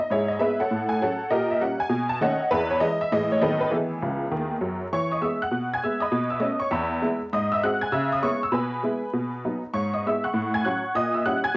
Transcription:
0.00 D#5
0.10 G#2 E4 G#4 C#5
0.28 D#5
0.39 G#3 B3 E4 G#4 B4 E5
0.60 A4 C#5 F#5
0.71 A2
0.89 G#5
1.02 F#3 C#4 A4 C#5 F#5
1.31 A#2 G4 A#4 D#5
1.51 E5
1.61 G3 A#3 C#4 F#5
1.80 G#5
1.89 B2
2.09 A5
2.21 D#3 A3 C#4 C#5 D#5 F#5
2.51 E2 E4 G#4 B4
2.70 C#5
2.80 E3 G#3 E4 D#5
3.01 E5
3.12 A2 E3 G#3 E4 D#5
3.32 C#5
3.41 D#3 F#3 A3 B3 A4 B4 D#5
3.61 B4
3.71 E3 B3 E4 G#4
4.02 C#2 C#3
4.31 D#2 D#3
4.61 F#2 F#3
4.92 E3 C#5 C#6
5.11 D#5 D#6
5.21 G#3 B3 E5 E6
5.42 F#5 F#6
5.51 B2
5.74 G#5 G#6
5.84 G#3 B3 E5 E6
6.00 D#5 B5 D#6
6.12 B2
6.30 E5 E6
6.39 A3 B3 C#4 D#5 D#6
6.59 C#5 C#6
6.71 E2 E5 B5 E6
7.02 G#3 B3 E4
7.33 G#2 D#5 D#6
7.52 E5 E6
7.63 G#3 C4 F#4 F#5 F#6
7.81 G#5 G#6
7.92 C#3 E5 E6
8.12 D#6
8.22 G#3 B3 E4 C#5 C#6
8.43 E6
8.52 B2 B4 G#5 B5
8.83 G#3 B3 E4
9.13 B2
9.45 F#3 B3 D#4
9.74 G#2 C#5 C#6
9.94 D#5 D#6
10.06 G#3 B3 E4 E5 E6
10.24 F#5 C#6 F#6
10.34 A2
10.54 G#5 G#6
10.65 F#3 C#4 F#5 C#6 F#6
10.95 A#2 D#5 D#6
11.14 E5 E6
11.26 G3 C#4 E4 F#5 F#6
11.44 G#5 G#6

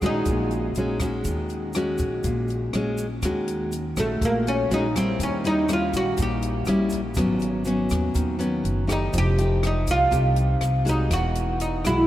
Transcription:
Already playing: D#3
0.02 A#1 G#3 C#4 F#4, kick, cross-stick, closed hi-hat, shaker
0.06 D#4
0.25 A#1 A#2, kick, closed hi-hat, shaker
0.51 closed hi-hat, shaker
0.75 A#1 G#3 C#4 F#4, closed hi-hat, shaker
1.00 G#3 C#4 F#4, kick, cross-stick, closed hi-hat, shaker
1.25 D#2 D#3, kick, closed hi-hat, shaker
1.49 closed hi-hat, shaker
1.73 G#3 C#4 F#4, cross-stick, closed hi-hat, shaker
1.98 A#1, kick, closed hi-hat, shaker
2.24 A#1 A#2, kick, closed hi-hat, shaker
2.48 closed hi-hat, shaker
2.73 A#1 G#3 C#4 F#4, cross-stick, closed hi-hat
2.98 closed hi-hat, shaker
3.22 D#2 D#3 G#3 C#4 F#4, kick, cross-stick, closed hi-hat, shaker
3.48 closed hi-hat, shaker
3.72 closed hi-hat, shaker
3.97 A#1 G#3 A3 C#4 F#4, kick, cross-stick, closed hi-hat, shaker
4.21 A#1 A#2 A#3, kick, closed hi-hat, shaker
4.47 C#4, closed hi-hat, shaker
4.70 A#1 G#3 C#4 D#4 F#4, closed hi-hat, shaker
4.95 G3 C4 C#4 E4, kick, cross-stick, closed hi-hat, shaker
5.20 D#2 D#3 C#4, kick, closed hi-hat, shaker
5.44 G3 C#4 D#4 E4, closed hi-hat, shaker
5.68 G3 C#4 E4, cross-stick, closed hi-hat, shaker
5.73 F4
5.93 A#1 F#4, kick, closed hi-hat, shaker
6.17 A#1 A#2, kick, closed hi-hat, shaker
6.22 G4
6.42 closed hi-hat, shaker
6.65 A#1 G3 C#4 E4, cross-stick, closed hi-hat, shaker
6.90 kick, closed hi-hat, shaker
7.15 G#1 G#2 F#3 B3 C#4, kick, cross-stick, closed hi-hat, shaker
7.40 closed hi-hat, shaker
7.65 F#3 B3 C#4, closed hi-hat, shaker
7.90 D#2, kick, cross-stick, closed hi-hat, shaker
8.15 D#2 D#3, kick, closed hi-hat, shaker
8.39 F#3 B3 C#4, closed hi-hat, shaker
8.64 F#1, closed hi-hat
8.87 A3 D#4 G4, kick, cross-stick, closed hi-hat, shaker
8.92 D#4
9.13 F1 F3, kick, closed hi-hat, shaker
9.18 G4
9.38 A3 D#4 G4, closed hi-hat, shaker
9.63 D#4, cross-stick, closed hi-hat
9.87 C2 F4, kick, closed hi-hat, shaker
10.11 C2 C3 A3 D#4 G4, kick, closed hi-hat, shaker
10.36 closed hi-hat, shaker
10.61 C2, cross-stick, closed hi-hat, shaker
10.85 G#3 D#4 F#4, kick, closed hi-hat, shaker
10.89 D#4
11.11 E1 E3 F#4, kick, cross-stick, closed hi-hat, shaker
11.35 closed hi-hat, shaker
11.60 D#4, closed hi-hat, shaker
11.84 B1 G#3 E4 F#4, kick, cross-stick, closed hi-hat, shaker

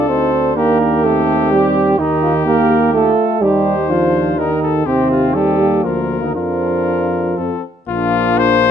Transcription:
Already playing: C2 D4 F4 A4
0.09 D2 C4 D#4 C5
0.33 D4
0.56 D#2 A#3 G4 A#4
0.80 G4
1.04 A3 C4 A4
1.52 G3 G4
1.99 D#2 D#3 D#4 G4
2.22 F4
2.46 A#3 G4 A#4
2.70 G4
2.93 A3 F4 A4
3.41 D#2 G3 D#4 G4 C5
3.90 F3 D4 F4
4.38 D#3 D#4 A#4
4.62 A4
4.86 D#2 C3 C4 G4
5.11 F4
5.34 G3 C4 G4 A4
5.59 A#3
5.84 D2 F3 F4 A#4
6.22 D#3 D#4
6.35 F2 F3 D4 F4 A#4
7.37 F2 C4 A4
7.88 A#1 F3 A#3 D4 F4
8.38 C5

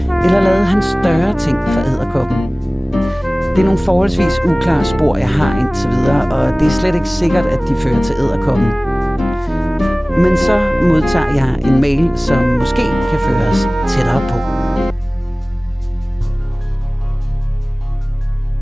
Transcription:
Already playing: D#2
0.10 F1 F4
0.42 A3 C4 F4
0.71 C2 G4
1.03 A3 C4 F4
1.19 F4
1.33 A#1 D4
1.66 A#3 D4 F4
1.83 D#4
1.97 G2 F4
2.14 F2
2.30 D2 A#3 D4 F4
2.45 C2
2.60 C2
2.92 G3 C4 D#4 D5
3.23 E2 C5
3.55 G3 C4 D#4 A#4
3.86 F2
4.17 A3 C4 F4 C5
4.47 C2 A#4
4.78 A3 C4 F4 A4
5.11 G2
5.41 G3 B3 D4 G4
5.71 G2 F4
6.03 G3 B3 D4
6.33 C2 D#4
6.65 G3 C4 D#4
6.95 G2
7.13 G2
7.29 F2 G3 C4 D#4 C5
7.45 D#2
7.60 D#2 A#4
7.91 G3 A#3 D#4
8.23 G2
8.54 G3 A#3 D#4 G#4
8.85 C2 G4
9.18 G3 C4 D#4 F4
9.47 E2 D#4
9.79 G3 C4 D#4 D5
10.03 D5
10.09 F2 C5
10.40 G#3 C4 F4
10.71 B1
11.01 G#3 C4 F4 G#4
11.33 A#1
11.63 A#3 D4 F4 G4
11.94 A#1 F4
12.27 A#3 D4 F4 C5
12.58 C2 D4 A#4
12.90 G3 C4 D#4
13.21 G2 D#4
13.51 G3 C4 D#4
13.82 F2 C4 G#4
14.15 G#3 C4 F4
14.44 C2 D#4
14.76 G#3 C4 F4 C5

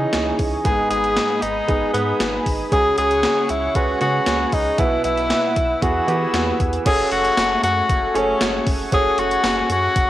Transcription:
Already playing: C#3 E3 C#4 D#4 E4 G#4 D#5 C#6
0.13 C#2, snare, closed hi-hat
0.39 C#2, kick, open hi-hat
0.64 G#1 G#2 G#3 B3 D#4 G#4 B5 D#6, kick, closed hi-hat
0.90 G#1 G#4, closed hi-hat
1.04 closed hi-hat
1.17 snare, closed hi-hat
1.42 G#1 D#4, closed hi-hat
1.68 G#1 G#3 B3 D#4 G#4, kick, closed hi-hat
1.93 G#2 G#3 B3 D#4 B4, closed hi-hat
2.20 G#1, snare, closed hi-hat
2.46 G#1, kick, open hi-hat
2.71 C#2 C#3 G#3 C#4 F#4 G#4 C#5 F#5 C#6, kick, closed hi-hat
2.98 C#2 G#4, closed hi-hat
3.11 closed hi-hat
3.23 snare, closed hi-hat
3.49 C#2 E4, closed hi-hat
3.75 C#2 G#3 C#4 F#4 B4, kick, closed hi-hat
4.01 C#3 G#3 C#4 F#4 G#4, closed hi-hat
4.26 C#2, snare, closed hi-hat
4.53 C#2 D#4, kick, open hi-hat
4.78 B1 B2 B3 E4 F#4 B4 E5 E6, kick, closed hi-hat
5.04 B1 E4, closed hi-hat
5.18 closed hi-hat
5.30 snare, closed hi-hat
5.56 B1, kick, closed hi-hat
5.81 E2 E3 B3 E4 F#4 G#4 B4 G#5 E6, kick, closed hi-hat
6.07 E3 B3 E4 F#4 G4, closed hi-hat
6.14 G#4
6.33 E2, snare, closed hi-hat
6.60 E2, kick, closed hi-hat
6.73 closed hi-hat
6.85 F#1 A3 C#4 F#4 G#4 A4 C#5 F#5 G#5 C#6, kick, closed hi-hat, crash
7.11 F#1 F#4, closed hi-hat
7.25 closed hi-hat
7.37 F#1, snare, closed hi-hat, tambourine
7.63 F#2 F#4, closed hi-hat
7.89 F#1, kick, closed hi-hat
8.14 F#1 C#4 F#4 G#4 A4 C#5, closed hi-hat
8.41 F#1, snare, closed hi-hat, tambourine
8.67 F#1, kick, open hi-hat
8.92 F#1 C#4 F#4 G#4 A4 C#5, kick, closed hi-hat
9.18 F#1 F#4, closed hi-hat
9.31 closed hi-hat
9.44 F#1, snare, closed hi-hat, tambourine
9.70 F#2 F#4, closed hi-hat
9.96 F#1, kick, closed hi-hat

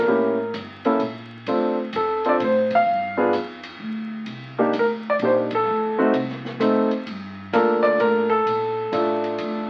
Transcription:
Already playing: A#4
0.06 A1 A#3 C#4 E4 G4
0.54 G1, kick, hi-hat pedal, ride
0.85 A#3 C#4 E4 A4, ride
1.00 A#1, kick, ride
1.46 D2 C4 D4 F4 A4, kick, ride
1.93 F2 A4, kick, hi-hat pedal, ride
2.24 C4 D4 F4 A4, ride
2.29 D5
2.39 A2, kick, ride
2.44 C5
2.71 kick, ride
2.75 F5
2.87 G2
3.17 B3 D4 F4 G#4
3.33 F2, kick, hi-hat pedal, ride
3.63 ride
3.79 D2, kick
4.26 C2, kick, ride
4.58 A#3 D4 D#4 G4
4.73 D2, kick, hi-hat pedal, ride
4.79 A#4
5.10 D5
5.19 A#1 A#3 D4 D#4 G4, kick, ride
5.25 C5
5.51 kick, ride
5.55 A4
5.66 D2
5.98 A3 C4 D#4 F#4
6.13 C2, kick, ride
6.29 snare
6.45 snare
6.60 D#2 A3 C4 D#4 A4, kick, hi-hat pedal, ride
6.91 ride
7.06 G2, kick, ride
7.53 D2 A#3 D4 F4 A4 A#4, kick, hi-hat pedal, ride
7.83 D5, ride
7.99 A2 A#4, kick, ride
8.30 A4
8.46 A#2, kick, ride
8.92 A2 A3 D4 F4 A4, kick, hi-hat pedal, ride
9.24 ride
9.38 F2, kick, ride

